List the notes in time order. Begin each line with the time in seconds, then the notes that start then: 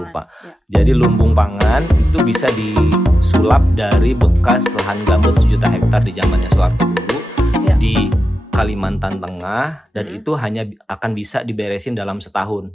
0.75 D#2, kick
1.03 F#3 A#3 D#4 F4
1.20 D#2
1.60 C#2 F#3 A#3 D#4 F#4, kick, cross-stick, snare
1.90 D#2, kick
2.18 F#3 A#3 D#4 F4
2.35 cross-stick
2.48 cross-stick, snare
2.76 D#2 D#4 F4
2.92 F#3 A#3 D#4 F4
3.06 F2, kick
3.34 G#3 C4 D#4 F4
3.51 F2, kick
3.91 D#2 G#3 C4 D#4 F4, kick
4.21 F2, kick
4.49 G#3 C4 D#4 F4
4.66 cross-stick
4.79 cross-stick, snare
5.07 D#2 D#4 F4
5.23 G#3 C4 D#4 G#4
5.37 A#1, kick
5.65 F3 A#3 C#4 F4
5.82 A#1
6.22 G#1 F3 A#3 C#4 F4, kick, cross-stick, snare
6.52 A#1, kick
6.80 F3 A#3 C#4 F4
6.97 cross-stick
7.09 cross-stick, snare
7.38 A#1 C#4 F4
7.54 F3 A#3 C#4 D#4
7.67 F#1, kick
7.95 F#3 A#3 C#4 F#4
8.12 F#1, kick
8.53 F1 F#3 A#3 C#4 F#4, kick
8.83 F#1
9.11 F#3 A#3 C#4 F#4
9.28 cross-stick
9.40 cross-stick, snare
9.68 F1 C#4 F#4
9.84 F#3 A#3 C#4 F#4, snare